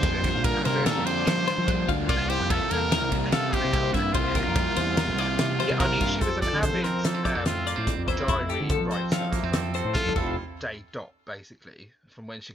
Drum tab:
CC |------------------------------|------------------------------|------------------------------|------------------------------|
RD |x--x--x--x--x--x--x--x--x--x--|x--x--x--x--x--x--x--x--x--x--|x--x--x--x--x--x--x--x--x--x--|------------------------------|
HH |------------------------------|------------------------------|------------------------------|x--x--x--x--x--x--x--x--x--x--|
SD |---o-----o--o-----o--o--------|------------o-----o--------o--|---o--o--o--o-----o--o--o--o--|---o-----o--o-----o-----o-----|
T2 |------------------------------|------------------------------|------------------------------|------------------------------|
BD |o--o--o-----------------o--o--|o-----o--------o-----o--o--o--|o--o--o-----------------o--o--|o--o--o--------o--------o--o--|

CC |---------------------------x--|------------------------------|
RD |------------------------------|------------------------------|
HH |x--x--x--x--x--x--x--x--------|------------------------------|
SD |------------o--o--o-----o-----|------------------------------|
T2 |--------------------------o---|------------------------------|
BD |o-----o--------o--------o--o--|------------------------------|